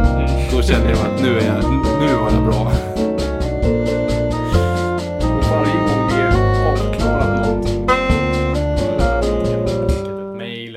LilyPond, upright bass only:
\new Staff \with { instrumentName = "Upright bass" } { \clef bass \time 4/4 \key bes \major \tempo 4 = 134 c,4 c,4 g,4. c,8 | b,,4 b,,4 fis,8 dis,8 cis,8 b,,8 | bes,,4 bes,,4 f,4. bes,,8 | a,,4 a,,4 aes,,4. aes,,8 |
g,,4 g,,4 d,4. g,,8 | bes,,4 bes,,4 r2 | }